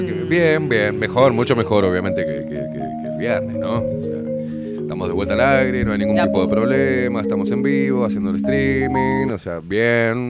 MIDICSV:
0, 0, Header, 1, 2, 480
1, 0, Start_track
1, 0, Key_signature, 6, "major"
1, 0, Tempo, 511509
1, 1435, Time_signature, 7, 3, 24, 8
1, 2615, Tempo, 490196
1, 8990, End_track
2, 0, Start_track
2, 0, Title_t, "Marimba"
2, 0, Program_c, 0, 12
2, 0, Note_on_c, 0, 42, 45
2, 0, Note_on_c, 0, 51, 34
2, 0, Note_on_c, 0, 54, 38
2, 0, Note_on_c, 0, 58, 35
2, 0, Note_on_c, 0, 66, 51
2, 66, Note_off_c, 0, 66, 0
2, 66, Note_on_c, 0, 66, 48
2, 133, Note_off_c, 0, 66, 0
2, 133, Note_on_c, 0, 66, 52
2, 193, Note_off_c, 0, 66, 0
2, 193, Note_on_c, 0, 66, 48
2, 199, Note_off_c, 0, 42, 0
2, 211, Note_on_c, 0, 42, 40
2, 264, Note_off_c, 0, 66, 0
2, 264, Note_on_c, 0, 66, 54
2, 328, Note_off_c, 0, 66, 0
2, 328, Note_on_c, 0, 66, 46
2, 395, Note_off_c, 0, 66, 0
2, 395, Note_on_c, 0, 66, 52
2, 449, Note_off_c, 0, 54, 0
2, 460, Note_on_c, 0, 54, 39
2, 461, Note_off_c, 0, 66, 0
2, 461, Note_on_c, 0, 66, 47
2, 533, Note_off_c, 0, 66, 0
2, 533, Note_on_c, 0, 66, 51
2, 604, Note_off_c, 0, 66, 0
2, 604, Note_on_c, 0, 66, 48
2, 672, Note_off_c, 0, 66, 0
2, 672, Note_on_c, 0, 66, 53
2, 699, Note_off_c, 0, 42, 0
2, 711, Note_on_c, 0, 42, 38
2, 747, Note_off_c, 0, 66, 0
2, 747, Note_on_c, 0, 66, 51
2, 817, Note_off_c, 0, 66, 0
2, 817, Note_on_c, 0, 66, 52
2, 877, Note_off_c, 0, 66, 0
2, 877, Note_on_c, 0, 66, 48
2, 939, Note_off_c, 0, 66, 0
2, 939, Note_on_c, 0, 66, 51
2, 956, Note_off_c, 0, 54, 0
2, 967, Note_on_c, 0, 54, 39
2, 1008, Note_off_c, 0, 66, 0
2, 1008, Note_on_c, 0, 66, 47
2, 1077, Note_off_c, 0, 66, 0
2, 1077, Note_on_c, 0, 66, 51
2, 1154, Note_off_c, 0, 66, 0
2, 1206, Note_off_c, 0, 42, 0
2, 1217, Note_on_c, 0, 42, 37
2, 1220, Note_on_c, 0, 68, 55
2, 1395, Note_off_c, 0, 51, 0
2, 1397, Note_off_c, 0, 58, 0
2, 1430, Note_off_c, 0, 54, 0
2, 1439, Note_off_c, 0, 68, 0
2, 1440, Note_off_c, 0, 42, 0
2, 1453, Note_on_c, 0, 70, 60
2, 1461, Note_on_c, 0, 42, 52
2, 1579, Note_on_c, 0, 58, 39
2, 1672, Note_off_c, 0, 70, 0
2, 1692, Note_on_c, 0, 63, 38
2, 1698, Note_on_c, 0, 75, 64
2, 1756, Note_off_c, 0, 58, 0
2, 1830, Note_on_c, 0, 58, 38
2, 1872, Note_off_c, 0, 63, 0
2, 1913, Note_off_c, 0, 75, 0
2, 1936, Note_on_c, 0, 73, 68
2, 1937, Note_on_c, 0, 51, 41
2, 2000, Note_off_c, 0, 58, 0
2, 2050, Note_on_c, 0, 58, 35
2, 2112, Note_off_c, 0, 51, 0
2, 2170, Note_on_c, 0, 63, 37
2, 2228, Note_off_c, 0, 58, 0
2, 2279, Note_on_c, 0, 58, 35
2, 2346, Note_off_c, 0, 63, 0
2, 2376, Note_off_c, 0, 73, 0
2, 2398, Note_on_c, 0, 75, 59
2, 2403, Note_on_c, 0, 51, 35
2, 2459, Note_off_c, 0, 58, 0
2, 2522, Note_on_c, 0, 58, 38
2, 2579, Note_off_c, 0, 51, 0
2, 2615, Note_off_c, 0, 75, 0
2, 2629, Note_on_c, 0, 63, 40
2, 2630, Note_on_c, 0, 77, 64
2, 2701, Note_off_c, 0, 58, 0
2, 2750, Note_on_c, 0, 58, 39
2, 2816, Note_off_c, 0, 63, 0
2, 2856, Note_off_c, 0, 77, 0
2, 2866, Note_on_c, 0, 75, 63
2, 2871, Note_on_c, 0, 51, 37
2, 2937, Note_off_c, 0, 58, 0
2, 2975, Note_on_c, 0, 58, 41
2, 3058, Note_off_c, 0, 51, 0
2, 3074, Note_off_c, 0, 42, 0
2, 3094, Note_off_c, 0, 75, 0
2, 3098, Note_off_c, 0, 58, 0
2, 3103, Note_on_c, 0, 72, 71
2, 3107, Note_on_c, 0, 44, 50
2, 3232, Note_on_c, 0, 58, 44
2, 3333, Note_off_c, 0, 72, 0
2, 3345, Note_on_c, 0, 63, 40
2, 3353, Note_on_c, 0, 73, 66
2, 3420, Note_off_c, 0, 58, 0
2, 3470, Note_on_c, 0, 58, 40
2, 3536, Note_off_c, 0, 63, 0
2, 3579, Note_off_c, 0, 73, 0
2, 3605, Note_on_c, 0, 72, 69
2, 3606, Note_on_c, 0, 51, 42
2, 3659, Note_off_c, 0, 58, 0
2, 3714, Note_off_c, 0, 72, 0
2, 3717, Note_on_c, 0, 58, 39
2, 3721, Note_on_c, 0, 68, 43
2, 3787, Note_off_c, 0, 51, 0
2, 3831, Note_on_c, 0, 63, 41
2, 3832, Note_off_c, 0, 68, 0
2, 3835, Note_on_c, 0, 70, 61
2, 3903, Note_off_c, 0, 58, 0
2, 3949, Note_on_c, 0, 58, 43
2, 4020, Note_off_c, 0, 63, 0
2, 4061, Note_off_c, 0, 70, 0
2, 4066, Note_on_c, 0, 72, 65
2, 4067, Note_on_c, 0, 51, 38
2, 4140, Note_off_c, 0, 58, 0
2, 4190, Note_on_c, 0, 58, 44
2, 4259, Note_off_c, 0, 51, 0
2, 4309, Note_on_c, 0, 63, 41
2, 4381, Note_off_c, 0, 58, 0
2, 4413, Note_off_c, 0, 72, 0
2, 4436, Note_on_c, 0, 58, 39
2, 4440, Note_on_c, 0, 68, 47
2, 4501, Note_off_c, 0, 63, 0
2, 4555, Note_off_c, 0, 68, 0
2, 4570, Note_on_c, 0, 51, 42
2, 4570, Note_on_c, 0, 66, 68
2, 4625, Note_off_c, 0, 58, 0
2, 4683, Note_on_c, 0, 58, 42
2, 4753, Note_off_c, 0, 51, 0
2, 4755, Note_off_c, 0, 44, 0
2, 4792, Note_off_c, 0, 66, 0
2, 4797, Note_off_c, 0, 58, 0
2, 4804, Note_on_c, 0, 40, 57
2, 4812, Note_on_c, 0, 68, 64
2, 4915, Note_on_c, 0, 61, 47
2, 5028, Note_on_c, 0, 56, 41
2, 5032, Note_off_c, 0, 68, 0
2, 5039, Note_on_c, 0, 73, 72
2, 5104, Note_off_c, 0, 61, 0
2, 5157, Note_on_c, 0, 61, 40
2, 5220, Note_off_c, 0, 56, 0
2, 5263, Note_off_c, 0, 73, 0
2, 5286, Note_on_c, 0, 71, 74
2, 5295, Note_on_c, 0, 56, 46
2, 5344, Note_off_c, 0, 61, 0
2, 5402, Note_on_c, 0, 61, 39
2, 5472, Note_off_c, 0, 56, 0
2, 5523, Note_on_c, 0, 56, 46
2, 5586, Note_off_c, 0, 61, 0
2, 5647, Note_on_c, 0, 61, 45
2, 5706, Note_off_c, 0, 56, 0
2, 5735, Note_off_c, 0, 71, 0
2, 5766, Note_on_c, 0, 56, 45
2, 5774, Note_on_c, 0, 73, 75
2, 5828, Note_off_c, 0, 61, 0
2, 5879, Note_off_c, 0, 73, 0
2, 5893, Note_on_c, 0, 61, 47
2, 5896, Note_on_c, 0, 76, 61
2, 5947, Note_off_c, 0, 56, 0
2, 5999, Note_off_c, 0, 76, 0
2, 6008, Note_on_c, 0, 56, 43
2, 6011, Note_on_c, 0, 75, 70
2, 6070, Note_off_c, 0, 61, 0
2, 6118, Note_on_c, 0, 61, 42
2, 6187, Note_off_c, 0, 56, 0
2, 6227, Note_off_c, 0, 75, 0
2, 6239, Note_on_c, 0, 56, 44
2, 6239, Note_on_c, 0, 73, 72
2, 6302, Note_off_c, 0, 61, 0
2, 6362, Note_on_c, 0, 61, 47
2, 6422, Note_off_c, 0, 56, 0
2, 6430, Note_off_c, 0, 40, 0
2, 6461, Note_off_c, 0, 73, 0
2, 6471, Note_off_c, 0, 61, 0
2, 6482, Note_on_c, 0, 42, 61
2, 6484, Note_on_c, 0, 70, 76
2, 6608, Note_on_c, 0, 61, 50
2, 6703, Note_off_c, 0, 70, 0
2, 6712, Note_on_c, 0, 56, 48
2, 6715, Note_on_c, 0, 71, 73
2, 6786, Note_off_c, 0, 61, 0
2, 6851, Note_on_c, 0, 61, 47
2, 6897, Note_off_c, 0, 56, 0
2, 6937, Note_off_c, 0, 71, 0
2, 6973, Note_on_c, 0, 70, 84
2, 6975, Note_on_c, 0, 56, 49
2, 7026, Note_off_c, 0, 61, 0
2, 7099, Note_on_c, 0, 61, 44
2, 7148, Note_off_c, 0, 56, 0
2, 7185, Note_off_c, 0, 70, 0
2, 7198, Note_on_c, 0, 68, 72
2, 7199, Note_on_c, 0, 56, 45
2, 7269, Note_off_c, 0, 61, 0
2, 7324, Note_on_c, 0, 61, 48
2, 7379, Note_off_c, 0, 56, 0
2, 7416, Note_off_c, 0, 68, 0
2, 7436, Note_on_c, 0, 70, 73
2, 7437, Note_on_c, 0, 56, 49
2, 7501, Note_off_c, 0, 61, 0
2, 7546, Note_on_c, 0, 61, 52
2, 7618, Note_off_c, 0, 56, 0
2, 7677, Note_on_c, 0, 56, 48
2, 7733, Note_off_c, 0, 61, 0
2, 7804, Note_on_c, 0, 61, 49
2, 7858, Note_off_c, 0, 56, 0
2, 7886, Note_off_c, 0, 70, 0
2, 7923, Note_on_c, 0, 56, 48
2, 7982, Note_off_c, 0, 61, 0
2, 8037, Note_on_c, 0, 61, 45
2, 8101, Note_off_c, 0, 56, 0
2, 8106, Note_off_c, 0, 42, 0
2, 8146, Note_off_c, 0, 61, 0
2, 8151, Note_on_c, 0, 40, 64
2, 8154, Note_on_c, 0, 75, 86
2, 8250, Note_on_c, 0, 63, 51
2, 8392, Note_on_c, 0, 68, 50
2, 8445, Note_off_c, 0, 63, 0
2, 8490, Note_off_c, 0, 75, 0
2, 8516, Note_on_c, 0, 78, 62
2, 8520, Note_on_c, 0, 63, 45
2, 8576, Note_off_c, 0, 68, 0
2, 8626, Note_off_c, 0, 78, 0
2, 8644, Note_on_c, 0, 82, 88
2, 8647, Note_on_c, 0, 56, 50
2, 8700, Note_off_c, 0, 63, 0
2, 8761, Note_on_c, 0, 63, 49
2, 8824, Note_off_c, 0, 56, 0
2, 8881, Note_on_c, 0, 68, 52
2, 8942, Note_off_c, 0, 63, 0
2, 8990, Note_off_c, 0, 40, 0
2, 8990, Note_off_c, 0, 68, 0
2, 8990, Note_off_c, 0, 82, 0
2, 8990, End_track
0, 0, End_of_file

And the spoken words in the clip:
Bien, bien, mejor, mucho mejor obviamente que, que- que- que el viernes, ¿no? O sea, estamos de vuelta al aire, no hay ningún La tipo de problema, estamos en vivo, haciendo el streaming, o sea, bien.